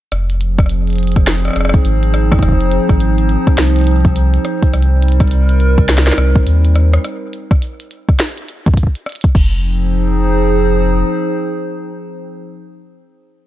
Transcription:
0.12 F1 F3, cross-stick, closed hi-hat
0.30 closed hi-hat
0.39 C4 G#4, closed hi-hat
0.49 C5
0.59 kick, cross-stick, closed hi-hat
0.66 cross-stick, closed hi-hat
0.87 closed hi-hat
0.90 closed hi-hat
0.93 closed hi-hat
0.96 closed hi-hat
0.98 closed hi-hat
1.03 closed hi-hat
1.07 closed hi-hat
1.12 closed hi-hat
1.16 kick, cross-stick, closed hi-hat
1.23 D#4, snare, closed hi-hat
1.45 cross-stick, closed hi-hat
1.48 cross-stick
1.51 cross-stick
1.53 F1, cross-stick
1.56 cross-stick, closed hi-hat
1.61 cross-stick
1.65 cross-stick
1.69 cross-stick
1.74 kick, closed hi-hat
1.85 G#1, closed hi-hat
2.03 closed hi-hat
2.14 cross-stick, closed hi-hat
2.32 kick, cross-stick, closed hi-hat
2.39 F1, kick
2.43 kick, cross-stick, closed hi-hat
2.49 kick
2.52 kick
2.61 closed hi-hat
2.72 closed hi-hat
2.89 G#1, kick, cross-stick, closed hi-hat
3.00 closed hi-hat
3.18 closed hi-hat
3.29 closed hi-hat
3.47 kick, cross-stick, closed hi-hat
3.58 C2, snare, closed hi-hat
3.76 closed hi-hat
3.79 closed hi-hat
3.81 closed hi-hat
3.84 closed hi-hat
3.87 closed hi-hat
3.91 closed hi-hat
3.96 closed hi-hat
4.00 closed hi-hat
4.05 kick, closed hi-hat
4.16 closed hi-hat
4.34 closed hi-hat
4.45 cross-stick, closed hi-hat
4.63 kick, closed hi-hat
4.73 C2 G3, cross-stick, closed hi-hat
4.83 closed hi-hat
5.02 closed hi-hat
5.07 A#4, closed hi-hat
5.12 closed hi-hat
5.20 kick, cross-stick, closed hi-hat
5.28 closed hi-hat
5.31 closed hi-hat
5.49 closed hi-hat
5.60 closed hi-hat
5.78 kick, cross-stick, closed hi-hat
5.89 snare, closed hi-hat
5.98 snare
6.07 snare, closed hi-hat
6.12 snare
6.18 C2, cross-stick, closed hi-hat
6.36 kick, closed hi-hat
6.47 D#2, closed hi-hat
6.65 closed hi-hat
6.76 cross-stick, closed hi-hat
6.93 cross-stick, closed hi-hat
7.05 cross-stick, closed hi-hat
7.33 closed hi-hat
7.51 kick, cross-stick, closed hi-hat
7.62 closed hi-hat
7.80 closed hi-hat
7.91 closed hi-hat
8.09 kick, cross-stick, closed hi-hat
8.20 snare, closed hi-hat
8.38 closed hi-hat
8.49 closed hi-hat
8.66 kick, closed hi-hat
8.74 kick
8.77 kick, closed hi-hat
8.83 kick
8.87 kick
8.95 closed hi-hat
9.06 cross-stick, closed hi-hat
9.09 closed hi-hat
9.12 closed hi-hat
9.15 closed hi-hat
9.21 kick, closed hi-hat
9.24 closed hi-hat
9.35 F1 F3, kick, crash
9.46 C4
9.55 D#4
9.62 G#4
9.71 C5

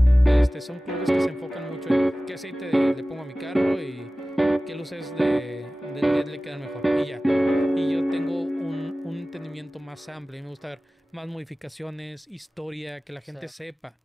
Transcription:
Already playing: B1
0.26 D4 F#4 B4 D5
1.08 C#4 F#4 A4 C#5
1.90 C#4 F#4 A4 C#5
2.73 C#4 F#4 A4 C#5
3.55 C#4 F#4 A4 C#5
4.38 D4 F#4 B4 D5
5.19 D4 F#4 B4 D5
6.02 D4 F#4 B4 D5
6.84 D4 F#4 B4 D5
7.25 C#4 F#4 A4
7.30 C#5

